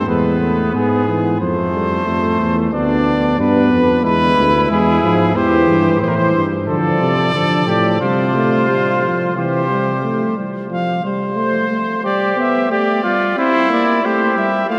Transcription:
0.07 E2 G#3 B3 B4
0.40 A3
0.73 G#2 B3 G#4
1.07 E3
1.40 F2 F3 A3 C5
1.73 G3
2.06 F2 A3
2.40 E2
2.72 D2 B3 D4 D5
3.39 G2 B3 D4 B4
3.71 F2
4.03 E2 G#3 E4 B4
4.37 D2
4.70 E2 G#3 G#4
5.03 G#2 F3
5.35 E2 E3 G4 C5
5.68 G2
6.01 A2 E3 C5
6.08 A#4
6.16 C5
6.34 G2
6.67 D3 F3 A4 D5
7.00 C3
7.34 D3 F3 A4
7.67 A2 G4
8.00 C3 G3 F4 C5
8.35 A3
8.69 G3
9.03 F3
9.36 C3 E3 G4 C5
9.70 G3
10.03 A3
10.37 G3
10.70 F3 F5
11.04 G3 C5
11.36 A3 C5
11.69 A3
12.04 G3 G4 D5
12.36 B3 E5
12.70 A3 G4 D5
13.03 G3 F4
13.37 C4 E4 C5
13.70 A#3 D5
14.03 A3 G4 C5
14.36 G3 E5
14.68 A3 F4 F5

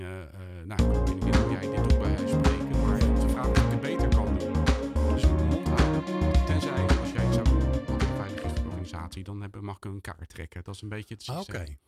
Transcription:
0.79 A#1 C#3 G#3 A#3 C#4 G#4 C5, kick, closed hi-hat
0.94 muted clean electric guitar stroke, closed hi-hat
1.07 C#4, closed hi-hat
1.21 A#1 A#3 C#4 G#4 C5, closed hi-hat
1.34 A#2, kick, snare, clap
1.49 C#4, closed hi-hat
1.62 A#3 C#4 G#4 C5, muted clean electric guitar stroke, closed hi-hat
1.77 A#1 F4, closed hi-hat
1.90 muted clean electric guitar stroke, kick, closed hi-hat
2.05 C#2 D#4, closed hi-hat
2.18 A#3 C#4 G#4 C5, closed hi-hat
2.32 D#2, closed hi-hat
2.45 kick, snare, clap
2.60 C#4, closed hi-hat
2.73 A1 A#3 C#4 G#4 C5, muted clean electric guitar stroke, open hi-hat
2.88 A#3, closed hi-hat
3.01 A#1 A#3 C#4 G#4 C5, kick, closed hi-hat
3.16 muted clean electric guitar stroke, closed hi-hat
3.29 C#4, closed hi-hat
3.43 A#1 A#3 C#4 G#4 C5, closed hi-hat
3.56 A#2, kick, snare, clap
3.71 C#4, closed hi-hat
3.84 A#3 C#4 G#4 C5, muted clean electric guitar stroke, closed hi-hat
3.99 A#1 F4, closed hi-hat
4.12 kick, closed hi-hat
4.27 C#2 D#4, closed hi-hat
4.40 A#3 C#4 G#4 C5, muted clean electric guitar stroke, closed hi-hat
4.55 D#2 A#3, closed hi-hat
4.67 kick, snare, clap
4.83 C#4, closed hi-hat
4.95 D2 A#3 C#4 G#4 C5, muted clean electric guitar stroke, open hi-hat
5.10 D#4, closed hi-hat
5.23 D#2 D#3 F#3 D#4 F4 C#5, kick, closed hi-hat
5.38 muted clean electric guitar stroke, closed hi-hat
5.51 C#4, closed hi-hat
5.65 D#2 F#3 D#4 F4 C#5, closed hi-hat
5.78 D#3, kick, snare, clap
5.94 C#4, closed hi-hat
6.06 F#3 D#4 F4 C#5, muted clean electric guitar stroke, closed hi-hat
6.21 D#2 F4, closed hi-hat
6.34 muted clean electric guitar stroke, kick, closed hi-hat
6.49 F2 D#4, closed hi-hat
6.62 F#3 C#4 D#4 F4 C#5, closed hi-hat
6.77 F#2, closed hi-hat
6.90 kick, snare, clap
7.05 C#4, closed hi-hat
7.17 B1 F#3 D#4 F4 C#5, muted clean electric guitar stroke, open hi-hat
7.33 A#3, closed hi-hat
7.45 C2 C3 A#3 C4 D4 D#4 C5 D5, kick, closed hi-hat
7.61 muted clean electric guitar stroke, closed hi-hat
7.73 C#4, closed hi-hat
7.88 C2 A#3 D4 D#4 C5, closed hi-hat
8.01 C3, kick, snare, clap
8.16 C#4, closed hi-hat
8.28 A#3 D4 D#4 C5, muted clean electric guitar stroke, closed hi-hat
8.43 D#2 F4, closed hi-hat
8.56 kick, closed hi-hat
8.71 F2 D#4, closed hi-hat
8.84 A#3 D4 D#4 C5, muted clean electric guitar stroke, closed hi-hat
8.99 G2 C4, closed hi-hat
9.12 kick, snare, clap
9.27 C#4, high tom
9.40 B1 A#3 D4 D#4 C5, muted clean electric guitar stroke, mid tom
9.55 D#4, floor tom

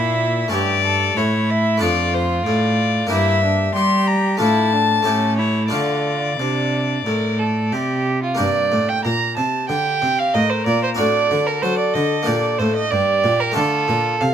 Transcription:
Already playing: A#2 A#3 D4 E4 E5
0.48 A3 C#4 E4
0.52 G2 G4 D5
0.85 A4
1.17 A2 E4 C#5
1.50 E5
1.77 A3 D4 A4
1.82 F2 F4 D5
2.14 C5
2.46 A2 D5
3.07 G2 A#3 D4 E4 G4
3.11 G2 E5
3.44 D4
3.75 G3 G4 C6
4.07 A#5
4.37 A2 A3 D4 E4 F4 A5
4.42 A2
4.73 D4
5.02 A2 A3 C#4 G4
5.07 A2
5.39 E4 C#5
5.68 D3 A3 D4 F4 D5
5.73 D3
6.39 C3 D4
7.06 A2 A#4
7.39 A4
7.73 C3 G4
8.23 F4
8.35 A#3 D4 G4
8.39 G2 D5
8.72 A2
8.89 G5
9.05 A#2 A#5
9.37 C3 A5
9.69 D3 G4 G5
10.02 C3
10.19 F5
10.34 A2 A#4 D#5
10.50 C5
10.66 A#2 D5
10.83 C5
10.95 C4 D4 F#4 D5
10.99 A2 A4
11.31 D3
11.47 A#4
11.62 F#3 C5
11.78 D5
11.94 D3 D#5
12.23 A#3 D4 G4
12.27 A#2 D5
12.58 A2 C5
12.76 D#5
12.90 G2 G4 D5
13.24 A#2
13.40 A#4
13.52 A3 D4 F4
13.56 D3 F4 A4
13.88 A#2
14.20 C3 A4 F5

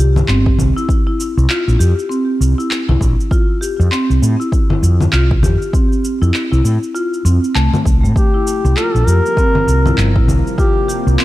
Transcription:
Already playing: C2
0.16 low conga, shaker
0.28 G1 C4, clap, shaker
0.46 kick
0.59 C2, low conga, shaker
0.77 E4, shaker
0.89 kick, shaker
1.07 E4
1.20 shaker
1.37 C2, shaker
1.49 F4, clap, shaker
1.68 A#1, shaker
1.79 F2 G4, shaker
1.99 shaker
2.09 C4, shaker
2.41 C2, shaker
2.58 E4, shaker
2.71 clap, shaker
2.89 C2 E4, low conga
3.01 A#1, kick, shaker
3.20 shaker
3.31 F4, kick, shaker
3.61 G4, shaker
3.80 F2, shaker
3.91 C4, clap, shaker
4.10 C2, shaker
4.22 A2, shaker
4.40 E4, shaker
4.52 kick, shaker
4.70 E4, low conga
4.83 F2, shaker
5.01 low conga, shaker
5.12 C2 F4, clap, shaker
5.31 kick
5.43 F2 G4, low conga, shaker
5.62 shaker
5.73 C4, kick, shaker
5.93 shaker
6.05 shaker
6.22 F2 E4, shaker
6.34 clap, shaker
6.52 C2 E4, shaker
6.64 A2, shaker
6.83 shaker
6.95 F4, shaker
7.14 shaker
7.25 F2 C4, shaker
7.44 shaker
7.55 C2 A3, clap, shaker
7.74 low conga, shaker
7.85 C2, kick, shaker
8.03 A2 A3, shaker
8.16 C3 F3 G3 A#3 G4, kick, shaker
8.34 E4
8.47 shaker
8.65 C2, shaker
8.77 F4 A4, clap, shaker
8.85 A#4
8.93 A#1 A4, shaker
9.07 F2 G4 A#4, shaker
9.26 shaker
9.37 C4, kick, shaker
9.55 low conga
9.67 C2, shaker
9.86 E4, low conga, shaker
9.98 G1, clap, shaker
10.16 E4, kick
10.28 C2, low conga, shaker
10.47 shaker
10.58 F4 G4, kick, shaker
10.88 G4, shaker
11.07 C2, shaker
11.19 C4, clap, shaker

